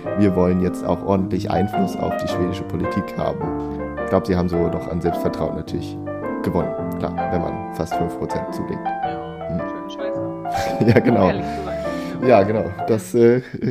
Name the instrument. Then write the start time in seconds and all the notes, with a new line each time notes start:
grand piano
0.04 A1 G4 C5 D#5
0.61 G3 A3 C4
1.17 G#2
1.55 F#5
1.73 F#3 G#3 A#3 C4 F4 F5
2.11 D#5
2.28 G2 F4 A#4 D5
2.84 G3 A#3 F4 C5
3.22 A#4
3.41 D2 D4 F4 A4
3.79 C5
3.97 G3 A#3 F4 A#4 D5
4.53 C2 G4 A#4 E5
5.06 F5
5.11 G3 A#3 C4 D4 E4 E5
5.24 D5
5.38 E5
5.67 G1
6.06 D5
6.22 A3 A#3 C4 D4 E4 C5
6.61 G4 A4 E5
6.78 F2 A3
7.18 C5 E5 G5
7.34 F3 G3 A3 E4
7.91 C2 A4 C5 F5
8.29 C5 E5 A5
8.48 F3 G3 A3 E4
8.85 G5
9.03 E2 A#4 D5 F#5
9.41 E5
9.59 G3 D4 E4 D5
9.98 E4 G4 C#5
10.15 A1
10.45 F5
10.54 C#5 E5 G5
10.70 F3 G3 A3 C#4
11.10 A4 C5 F5
11.27 D2
11.67 E5
11.84 E3 F3 C4 D4 D5
12.22 F4 C5 E5
12.39 A1
12.79 A4 C5 F5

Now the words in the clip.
wir wollen jetzt auch ordentlich Einfluss auf die schwedische Politik haben. Mhm ich glaube, sie haben so noch an Selbstvertrauen natürlich gewonnen. Klar, ja. wenn man fast 5% zulegt. Ja, hm. schöne Scheiße. ja, genau. Um ehrlich zu sein. Ja, ja genau. Das äh,